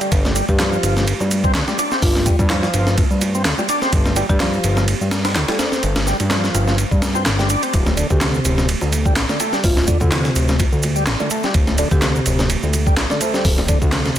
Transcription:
0.01 tonewheel organ G3, ride, shaker
0.12 analog synth bass G1, kick, ride, shaker
0.25 snare, high bongo, high conga, shaker
0.35 tonewheel organ G3, ride, shaker
0.49 analog synth bass G2, marimba G4, kick, shaker
0.59 tonewheel organ F3, marimba G4, snare, clap, ride, high bongo, high conga, low conga, shaker
0.73 shaker
0.83 analog synth bass G1, ride, high bongo, shaker
0.97 snare, high conga, shaker
1.07 ride, shaker
1.20 analog synth bass G2, high bongo, shaker
1.30 ride, high conga, shaker
1.44 tonewheel organ C4, kick, high bongo, shaker
1.55 analog synth bass D2, snare, clap, ride, shaker
1.68 tonewheel organ G3, snare, high conga, shaker
1.78 tonewheel organ D4, ride, high bongo, shaker
1.92 tonewheel organ C4, snare, shaker
2.02 analog synth bass G1, marimba F4, kick, open hi-hat, high bongo, shaker
2.15 marimba F4, snare, high conga, shaker
2.26 tonewheel organ G3, kick, ride, shaker
2.39 analog synth bass G2, kick, high bongo, shaker
2.50 tonewheel organ F3, snare, clap, ride, high conga, low conga, shaker
2.63 snare, high bongo, shaker
2.74 analog synth bass G1, ride, shaker
2.87 snare, high conga, shaker
2.98 kick, ride, high bongo, shaker
3.11 analog synth bass G2, shaker
3.21 ride, high bongo, high conga, shaker
3.35 tonewheel organ C4, shaker
3.45 analog synth bass D2, snare, clap, ride, shaker
3.58 tonewheel organ G3, high bongo, high conga, shaker
3.69 tonewheel organ D4, ride, shaker
3.82 tonewheel organ C4, snare, high bongo, shaker
3.93 analog synth bass G1, kick, ride, shaker
4.06 snare, high conga, shaker
4.16 tonewheel organ G3, ride, high bongo, shaker
4.29 analog synth bass G2, marimba G4, kick, shaker
4.40 tonewheel organ F3, marimba G4, snare, clap, ride, high bongo, high conga, low conga, shaker
4.53 shaker
4.64 analog synth bass G1, ride, shaker
4.77 snare, high bongo, high conga, shaker
4.88 ride, shaker
5.00 analog synth bass G2, high bongo, shaker
5.11 snare, ride, high conga, shaker
5.25 tonewheel organ C4, snare, ride, shaker
5.36 analog synth bass D2, snare, clap, ride, high bongo, shaker
5.48 tonewheel organ G3, marimba A4, snare, ride, high conga, shaker
5.59 tonewheel organ D4, marimba C5, snare, ride, high bongo, shaker
5.72 tonewheel organ C4, marimba C5, snare, shaker
5.83 analog synth bass G1, ride, shaker
5.96 snare, ride, high bongo, high conga, shaker
6.07 tonewheel organ G3, snare, shaker
6.20 analog synth bass G2, ride, high bongo, shaker
6.30 tonewheel organ F3, snare, clap, ride, high conga, low conga, shaker
6.44 snare, shaker
6.55 analog synth bass G1, ride, high bongo, shaker
6.68 snare, high conga, shaker
6.78 ride, high bongo, shaker
6.91 analog synth bass G2, kick, shaker
7.02 snare, ride, high conga, shaker
7.15 tonewheel organ C4, high bongo, shaker
7.26 analog synth bass G1, snare, clap, ride, shaker
7.39 tonewheel organ G3, snare, high bongo, high conga, shaker
7.50 tonewheel organ D4, ride, shaker
7.63 tonewheel organ C4, ride, shaker
7.73 analog synth bass D1, kick, ride, shaker
7.86 snare, high bongo, high conga, shaker
7.97 tonewheel organ D3, ride, shaker
8.10 analog synth bass D2, marimba G4, kick, shaker
8.21 tonewheel organ C3, marimba G4, snare, clap, ride, high bongo, high conga, low conga, shaker
8.34 shaker
8.45 analog synth bass D1, ride, high bongo, shaker
8.58 snare, high conga, shaker
8.69 ride, shaker
8.81 analog synth bass D2, high bongo, shaker
8.92 ride, high conga, shaker
9.05 tonewheel organ G3, kick, high bongo, shaker
9.16 analog synth bass A1, snare, clap, ride, shaker
9.29 tonewheel organ D3, snare, high conga, shaker
9.40 tonewheel organ A3, ride, high bongo, shaker
9.53 tonewheel organ G3, snare, shaker
9.64 analog synth bass D1, marimba F4, kick, open hi-hat, high bongo, shaker
9.77 marimba F4, snare, high conga, shaker
9.88 tonewheel organ D3, kick, ride, shaker
10.00 analog synth bass D2, kick, high bongo, shaker
10.11 tonewheel organ C3, snare, clap, ride, high conga, low conga, shaker
10.25 snare, high bongo, shaker
10.36 analog synth bass D1, ride, shaker
10.49 snare, high conga, shaker
10.59 kick, ride, high bongo, shaker
10.73 analog synth bass D2, shaker
10.83 ride, high bongo, high conga, shaker
10.96 tonewheel organ G3, shaker
11.07 analog synth bass A1, snare, clap, ride, shaker
11.20 tonewheel organ D3, high bongo, high conga, shaker
11.30 tonewheel organ A3, ride, shaker
11.44 tonewheel organ G3, snare, high bongo, shaker
11.54 analog synth bass D1, kick, ride, shaker
11.67 snare, high conga, shaker
11.78 tonewheel organ D3, ride, high bongo, shaker
11.91 analog synth bass D2, marimba G4, kick, shaker
12.02 tonewheel organ C3, marimba G4, snare, clap, ride, high bongo, high conga, low conga, shaker
12.15 shaker
12.26 analog synth bass D1, ride, shaker
12.39 snare, high bongo, high conga, shaker
12.50 ride, shaker
12.63 analog synth bass D2, high bongo, shaker
12.73 ride, high conga, shaker
12.87 tonewheel organ G3, kick, shaker
12.97 analog synth bass A1, snare, clap, ride, high bongo, shaker
13.10 tonewheel organ D3, marimba A4, snare, high conga, shaker
13.21 tonewheel organ A3, marimba C5, ride, high bongo, shaker
13.34 tonewheel organ G3, marimba C5, snare, shaker
13.45 analog synth bass D1, kick, open hi-hat, shaker
13.58 snare, high bongo, high conga, shaker
13.68 tonewheel organ D3, kick, ride, shaker
13.82 analog synth bass D2, kick, high bongo, shaker
13.92 tonewheel organ C3, snare, clap, ride, high conga, low conga, shaker
14.05 snare, shaker
14.16 shaker

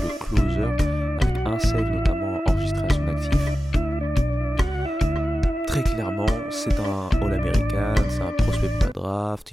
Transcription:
Already playing: tonewheel organ D4
0.37 fingered electric bass B1, clean electric guitar B2, tonewheel organ E4, kick, hi-hat pedal
0.63 tonewheel organ D4
0.79 fingered electric bass D2, clean electric guitar D3, kick, cross-stick, closed hi-hat
1.21 fingered electric bass B1, clean electric guitar B2, tonewheel organ F#4, kick, cross-stick
1.47 tonewheel organ E4
1.63 fingered electric bass A1, clean electric guitar A2, kick, closed hi-hat
2.06 tonewheel organ E4, kick
2.48 fingered electric bass G1, clean electric guitar G2, tonewheel organ E4, kick, closed hi-hat
2.90 fingered electric bass D2, clean electric guitar D3, tonewheel organ D4, kick, cross-stick
3.32 fingered electric bass C#2, clean electric guitar C#3, kick, open hi-hat
3.74 fingered electric bass D2, clean electric guitar D3, tonewheel organ E4, kick, hi-hat pedal
4.01 tonewheel organ D4
4.17 fingered electric bass B1, clean electric guitar B2, kick, closed hi-hat
4.59 fingered electric bass C#2, clean electric guitar C#3, tonewheel organ F#4, kick, cross-stick
4.85 tonewheel organ E4
5.01 fingered electric bass D2, clean electric guitar D3, kick, closed hi-hat
5.43 tonewheel organ E4, kick
5.86 kick, closed hi-hat
6.28 tonewheel organ D4, kick, cross-stick
6.70 kick, open hi-hat
7.12 fingered electric bass B1, clean electric guitar B2, tonewheel organ E4, kick, hi-hat pedal
7.39 tonewheel organ D4
7.54 fingered electric bass A1, clean electric guitar A2, kick, closed hi-hat
7.96 fingered electric bass B1, clean electric guitar B2, tonewheel organ D4, kick, cross-stick
8.39 fingered electric bass A1, clean electric guitar A2, kick, open hi-hat
8.81 tonewheel organ B3, kick, hi-hat pedal

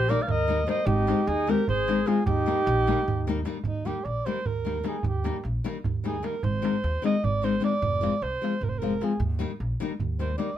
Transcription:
Already playing: upright bass A#1, alto flute G4, alto saxophone C5
0.09 nylon-string guitar D#3 G3 A#3 D#4, alto flute A#4, alto saxophone D5, darbuka tek
0.22 alto flute D5, alto saxophone F5
0.28 upright bass D#2, alto flute A#4, alto saxophone D#5, darbuka dum
0.48 nylon-string guitar D#3 G3 A#3 D#4, darbuka tek
0.59 darbuka tek
0.67 nylon-string guitar D#3 G3 A#3 D#4, alto flute C5, alto saxophone D#5, darbuka tek
0.86 upright bass G#1, alto flute D#4, alto saxophone G4, darbuka dum
1.07 nylon-string guitar D#3 G#3 C4 D#4, darbuka tek
1.27 upright bass D#2, alto flute D#4, alto saxophone G#4, darbuka tek
1.47 nylon-string guitar D#3 G#3 C4 D#4, alto flute G4, alto saxophone A#4, darbuka tek
1.68 upright bass G#1, alto flute G#4, alto saxophone C5, darbuka dum
1.88 nylon-string guitar D#3 G#3 C4 D#4, darbuka tek
1.98 darbuka tek
2.06 nylon-string guitar D#3 G#3 C4 D#4, alto flute F4, alto saxophone G#4, darbuka tek
2.26 upright bass D#2, alto flute D#4, alto saxophone G4, darbuka dum
2.38 darbuka tek
2.46 nylon-string guitar D#3 G3 A#3 D#4, darbuka tek
2.66 upright bass A#1, darbuka tek
2.87 nylon-string guitar D#3 G3 A#3 D#4, darbuka tek
3.08 upright bass D#2, darbuka dum
3.18 darbuka tek
3.27 nylon-string guitar D#3 G3 A#3 D#4, darbuka tek
3.37 darbuka tek
3.45 nylon-string guitar D#3 G3 A#3 D#4, darbuka tek
3.55 darbuka tek
3.64 upright bass D#2, alto saxophone D#4, darbuka dum
3.85 nylon-string guitar D#3 G3 A#3 D#4, alto saxophone G4, darbuka tek
4.05 upright bass A#1, alto saxophone D5, darbuka tek
4.26 nylon-string guitar D#3 G3 A#3 D#4, alto saxophone C5, darbuka tek
4.36 darbuka tek
4.46 upright bass D#2, alto saxophone A#4, darbuka dum
4.65 nylon-string guitar D#3 G3 A#3 D#4, darbuka tek
4.76 darbuka tek
4.84 nylon-string guitar D#3 G3 A#3 D#4, darbuka tek
4.89 alto saxophone G#4
5.03 upright bass D#2, alto saxophone G4, darbuka dum
5.14 darbuka tek
5.24 nylon-string guitar D#3 G3 A#3 D#4, darbuka tek
5.44 upright bass A#1, darbuka tek
5.64 nylon-string guitar D#3 G3 A#3 D#4, darbuka tek
5.76 darbuka tek
5.84 upright bass D#2, darbuka dum
6.04 nylon-string guitar D#3 G3 A#3 D#4, alto saxophone G#4, darbuka tek
6.15 darbuka tek
6.23 nylon-string guitar D#3 G3 A#3 D#4, alto saxophone A#4, darbuka tek
6.43 upright bass G#1, alto saxophone C5, darbuka dum
6.54 darbuka tek
6.62 nylon-string guitar D#3 G#3 C4 D#4, darbuka tek
6.84 upright bass D#2, darbuka tek
7.02 nylon-string guitar D#3 G#3 C4 D#4, alto saxophone D#5, darbuka tek
7.15 darbuka tek
7.24 upright bass G#1, alto saxophone D5, darbuka dum
7.42 nylon-string guitar D#3 G#3 C4 D#4, alto saxophone C5, darbuka tek
7.60 nylon-string guitar D#3 G#3 C4 D#4, darbuka tek
7.64 alto saxophone D5
7.82 upright bass F1, darbuka dum
7.93 darbuka tek
8.01 nylon-string guitar F3 G#3 C4 F4, darbuka tek
8.14 darbuka tek
8.22 upright bass C2, alto saxophone C5, darbuka tek
8.34 darbuka tek
8.41 nylon-string guitar F3 G#3 C4 F4, darbuka tek
8.54 darbuka tek
8.61 upright bass F1, alto saxophone A#4, darbuka dum
8.69 alto saxophone C5
8.79 nylon-string guitar F3 G#3 C4, alto saxophone A#4
8.83 nylon-string guitar F4, darbuka tek
8.92 darbuka tek
9.01 nylon-string guitar F3 G#3 C4 F4, alto saxophone G#4, darbuka tek
9.11 darbuka tek
9.20 upright bass D#2, darbuka dum
9.30 darbuka tek
9.39 nylon-string guitar D#3 G3 A#3 D#4, darbuka tek
9.60 upright bass A#1, darbuka tek
9.80 nylon-string guitar D#3 G3 A#3 D#4, darbuka tek
9.90 darbuka tek
10.00 upright bass D#2, darbuka dum
10.19 nylon-string guitar D#3 G3 A#3 D#4, alto saxophone C5, darbuka tek
10.38 nylon-string guitar D#3 G3 A#3 D#4, alto saxophone D5, darbuka tek

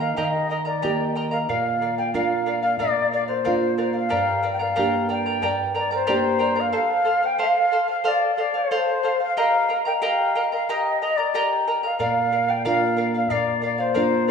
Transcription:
Already playing: nylon-string guitar D#3 A#3 D#4 G4
0.00 charango A#4 D#5 A#5, quena F5
0.16 nylon-string guitar D#3, charango G4 A#4 D#5 G5 A#5, quena D#5
0.24 quena F5
0.30 quena D#5
0.50 charango A#4 D#5 G5 A#5, quena D#5
0.65 charango A#4 D#5 A#5, quena D5
0.82 nylon-string guitar A#3 D#4 G4, charango G4 A#4 D#5 G5 A#5
1.15 charango A#4 D#5 G5 A#5
1.31 charango A#4 D#5 A#5, quena F5
1.49 nylon-string guitar A#2, charango A#4 D5 F5, quena F5
1.81 charango A#4 D5 F5
1.97 charango D5 F5, quena G5
2.13 nylon-string guitar A#3 D4 F4, charango A#4 D5 F5, quena F5
2.46 charango A#4 D5 F5
2.62 charango D5 F5, quena F5
2.78 nylon-string guitar A#2, charango A#4 D5 F5, quena D5
3.12 charango A#4 D5 F5, quena D5
3.27 quena C5, charango D5 F5
3.44 nylon-string guitar A#3 D4 F4, charango A#4 D5 F5
3.78 charango A#4 D5 F5
3.93 charango D5 F5, quena F5
4.09 nylon-string guitar G2, charango G4 A#4 D5 G5 A#5
4.42 charango A#4 D5 G5 A#5
4.53 quena G5
4.59 charango A#4 D5 A#5, quena F5
4.76 nylon-string guitar A#3 D4 G4, charango G4 A#4 D5 G5 A#5
5.09 charango A#4 D5 G5 A#5, quena G5
5.26 charango A#4 D5 A#5
5.42 nylon-string guitar G2, charango G4 A#4 D5 G5 A#5
5.74 charango A#4 D5 G5 A#5, quena D5
5.91 charango A#4 D5 A#5, quena C5
6.07 nylon-string guitar A#3 D4 G4, charango G4 A#4 D5 G5 A#5
6.39 charango A#4 D5 G5 A#5
6.56 charango A#4 D5 A#5, quena F5
6.72 charango A4 C5 F5, quena F5
7.04 charango A4 C5 F5
7.23 charango C5 F5, quena G5
7.38 charango A4 C5 F5, quena F5
7.72 charango A4 C5 F5
7.88 charango C5 F5, quena F5
8.04 charango A4 C5 F5, quena D5
8.34 charango A4 C5 F5, quena F5
8.40 quena D5
8.54 charango C5 F5, quena C5
8.71 charango A4 C5 F5
9.03 charango A4 C5 F5
9.20 charango C5 F5, quena F5
9.37 charango G4 A#4 D#5 G5 A#5, quena F5
9.69 charango A#4 D#5 G5 A#5
9.85 charango A#4 D#5 A#5, quena G5
10.02 charango G4 A#4 D#5 G5 A#5, quena F5
10.35 charango A#4 D#5 G5 A#5
10.52 charango A#4 D#5 A#5, quena F5
10.69 charango G4 A#4 D#5 G5 A#5, quena D#5
11.00 charango A#4 D#5 G5 A#5, quena D#5
11.16 charango A#4 D#5 A#5, quena D5
11.34 charango G4 A#4 D#5 G5 A#5
11.67 charango A#4 D#5 G5 A#5
11.83 charango A#4 D#5 A#5, quena F5
11.99 nylon-string guitar A#2, charango A#4 D5 F5, quena F5
12.32 charango A#4 D5 F5
12.48 charango D5 F5, quena G5
12.65 nylon-string guitar A#3 D4 F4, charango A#4 D5 F5, quena F5
12.97 charango A#4 D5 F5
13.14 charango D5 F5, quena F5
13.30 nylon-string guitar A#2, charango A#4 D5 F5, quena D5
13.62 charango A#4 D5 F5, quena D5
13.78 quena C5, charango D5 F5
13.94 nylon-string guitar A#3 D4 F4, charango A#4 D5 F5

